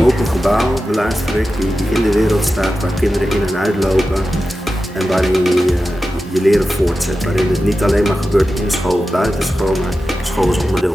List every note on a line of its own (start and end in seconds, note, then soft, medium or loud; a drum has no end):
0.00 10.81 F3 medium
0.00 5.65 C4 medium
0.00 0.24 G4 medium
0.00 ride soft
0.09 0.25 G#1 loud
0.09 closed hi-hat medium
0.09 ride medium
0.09 shaker medium
0.18 shaker soft
0.26 0.76 F1 loud
0.26 5.66 F4 medium
0.26 kick loud
0.26 closed hi-hat medium
0.26 ride loud
0.35 snare medium
0.35 closed hi-hat soft
0.43 closed hi-hat medium
0.43 ride medium
0.43 shaker medium
0.59 snare loud
0.59 closed hi-hat medium
0.59 ride loud
0.69 ride soft
0.77 closed hi-hat medium
0.77 ride medium
0.77 shaker medium
0.94 closed hi-hat medium
0.94 ride medium
1.11 1.44 F1 medium
1.11 closed hi-hat medium
1.11 ride medium
1.11 shaker medium
1.19 closed hi-hat soft
1.19 ride soft
1.19 shaker soft
1.28 snare loud
1.28 closed hi-hat medium
1.28 ride medium
1.36 kick loud
1.44 1.77 F1 loud
1.44 snare medium
1.44 closed hi-hat medium
1.44 ride medium
1.44 shaker medium
1.53 snare soft
1.53 shaker soft
1.62 closed hi-hat medium
1.62 ride medium
1.70 closed hi-hat soft
1.79 2.96 G#1 loud
1.79 closed hi-hat medium
1.79 ride medium
1.79 shaker medium
1.95 snare loud
1.95 closed hi-hat medium
1.95 ride medium
2.04 snare medium
2.12 closed hi-hat medium
2.12 ride medium
2.12 shaker medium
2.30 closed hi-hat medium
2.30 ride loud
2.38 snare medium
2.47 kick loud
2.47 snare loud
2.47 closed hi-hat medium
2.47 ride medium
2.47 shaker medium
2.55 closed hi-hat soft
2.55 ride soft
2.55 shaker soft
2.63 snare loud
2.63 closed hi-hat medium
2.80 closed hi-hat medium
2.80 ride medium
2.80 shaker medium
2.89 shaker soft
2.97 3.47 F1 loud
2.97 kick loud
2.97 closed hi-hat medium
2.97 ride loud
3.06 snare medium
3.06 closed hi-hat soft
3.14 closed hi-hat medium
3.14 ride medium
3.14 shaker medium
3.31 snare loud
3.31 closed hi-hat medium
3.31 ride medium
3.39 ride soft
3.48 closed hi-hat medium
3.48 ride medium
3.48 shaker medium
3.65 closed hi-hat medium
3.65 ride medium
3.82 4.15 F1 medium
3.82 closed hi-hat medium
3.82 ride medium
3.82 shaker medium
3.90 closed hi-hat soft
3.90 ride soft
3.90 shaker soft
3.99 snare loud
3.99 closed hi-hat medium
3.99 ride medium
4.08 kick loud
4.16 4.49 F1 loud
4.16 snare medium
4.16 closed hi-hat medium
4.16 ride medium
4.16 shaker medium
4.24 snare soft
4.24 shaker soft
4.33 closed hi-hat loud
4.33 ride medium
4.41 closed hi-hat soft
4.50 closed hi-hat medium
4.50 ride medium
4.50 shaker medium
4.67 4.83 G#1 loud
4.67 snare loud
4.67 closed hi-hat medium
4.67 ride medium
4.75 snare medium
4.84 closed hi-hat medium
4.84 ride medium
4.84 shaker medium
5.01 snare medium
5.01 snare loud
5.01 closed hi-hat loud
5.01 ride medium
5.09 snare loud
5.09 ride medium
5.12 snare medium
5.17 kick loud
5.17 snare medium
5.17 closed hi-hat medium
5.17 ride medium
5.17 shaker medium
5.23 snare medium
5.23 closed hi-hat soft
5.23 shaker soft
5.35 snare medium
5.35 closed hi-hat loud
5.35 ride medium
5.46 snare loud
5.51 snare loud
5.51 closed hi-hat medium
5.51 ride medium
5.51 shaker medium
5.57 snare loud
5.57 closed hi-hat soft
5.57 ride medium
5.57 shaker soft
5.60 snare loud
5.69 6.18 F1 loud
5.69 10.81 A#3 medium
5.69 10.81 G4 medium
5.69 kick loud
5.69 closed hi-hat loud
5.69 ride medium
5.76 snare medium
5.76 closed hi-hat soft
5.86 closed hi-hat medium
5.86 ride medium
5.86 shaker medium
6.02 snare loud
6.02 closed hi-hat loud
6.02 ride medium
6.11 ride soft
6.19 closed hi-hat medium
6.19 ride medium
6.19 shaker medium
6.36 closed hi-hat loud
6.36 ride medium
6.53 6.86 F1 loud
6.53 closed hi-hat medium
6.53 ride medium
6.53 shaker medium
6.61 closed hi-hat soft
6.61 ride soft
6.61 shaker soft
6.70 snare loud
6.70 closed hi-hat loud
6.70 ride loud
6.79 kick loud
6.87 7.20 F1 loud
6.87 snare medium
6.87 closed hi-hat medium
6.87 ride medium
6.87 shaker medium
6.95 snare soft
6.95 shaker soft
7.04 closed hi-hat loud
7.04 ride medium
7.13 closed hi-hat soft
7.20 8.38 G#1 loud
7.20 closed hi-hat medium
7.20 ride medium
7.20 shaker medium
7.38 snare loud
7.38 closed hi-hat loud
7.38 ride loud
7.47 snare medium
7.55 closed hi-hat medium
7.55 ride medium
7.55 shaker medium
7.72 closed hi-hat loud
7.72 ride medium
7.80 snare medium
7.88 kick loud
7.88 snare loud
7.88 closed hi-hat medium
7.88 ride medium
7.88 shaker medium
7.97 closed hi-hat soft
7.97 ride soft
7.97 shaker soft
8.06 snare loud
8.06 closed hi-hat loud
8.06 ride medium
8.23 closed hi-hat medium
8.23 ride medium
8.23 shaker medium
8.31 shaker soft
8.40 8.89 F1 loud
8.40 kick loud
8.40 closed hi-hat loud
8.40 ride medium
8.48 snare medium
8.48 closed hi-hat soft
8.57 closed hi-hat medium
8.57 ride medium
8.57 shaker medium
8.73 snare loud
8.73 closed hi-hat loud
8.73 ride medium
8.82 ride soft
8.91 closed hi-hat medium
8.91 ride medium
8.91 shaker medium
9.07 closed hi-hat loud
9.07 ride medium
9.24 9.57 F1 medium
9.24 closed hi-hat medium
9.24 ride medium
9.24 shaker medium
9.33 closed hi-hat soft
9.33 ride soft
9.33 shaker soft
9.41 snare loud
9.41 closed hi-hat loud
9.41 ride medium
9.50 kick loud
9.58 9.91 F1 loud
9.58 closed hi-hat medium
9.58 shaker medium
9.67 shaker soft
9.75 closed hi-hat loud
9.75 ride medium
9.84 closed hi-hat soft
9.92 10.42 D#1 loud
9.92 kick medium
9.92 closed hi-hat medium
9.92 ride medium
9.92 shaker medium
10.09 snare loud
10.09 closed hi-hat loud
10.09 ride loud
10.17 snare medium
10.26 closed hi-hat medium
10.26 ride medium
10.26 shaker medium
10.43 10.81 G#1 loud
10.43 closed hi-hat medium
10.43 ride medium
10.52 snare medium
10.52 closed hi-hat soft
10.60 kick loud
10.60 snare loud
10.60 closed hi-hat medium
10.60 ride medium
10.60 shaker medium
10.69 closed hi-hat soft
10.69 shaker soft
10.77 snare loud
10.77 closed hi-hat medium
10.77 ride medium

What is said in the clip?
Een open gebouw, beluister ik, die, die in de wereld staat waar kinderen in en uit lopen. En waarin je je, je leren voortzet. Waarin het niet alleen maar gebeurt in school of buiten school, maar school is onderdeel